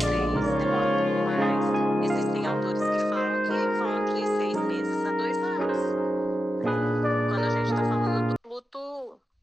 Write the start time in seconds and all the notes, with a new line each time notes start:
Already playing: A#1 A#2 D3 F3 G#3 B3 D4 F4 G#4 B4 D5
0.00 D5, closed hi-hat
0.33 C#3 F3 G#3 A#3 C#4 D#4 F4
0.37 A#4 C#5
1.38 C#3 G#3 D#4 F4 G#4
1.74 G#5
2.10 F5
2.43 G#3 D#4 F#4 A#4
2.48 C5
2.81 D#5
3.16 C5
3.48 G#3 D#4 F#4 A#4
3.52 B4
3.59 C5
3.85 G#4
4.20 G#4
4.53 F#3 C#4 D#4 G#4 A#4
4.58 A#4
5.58 F#3 C#4 D#4 G#4
5.62 B4
5.69 C5
6.63 A#2 A#3 D4 G#4
6.67 B4
7.04 D5
7.38 A#4
7.68 A#2 A#3 D4 G#4
7.72 A#4
8.07 F4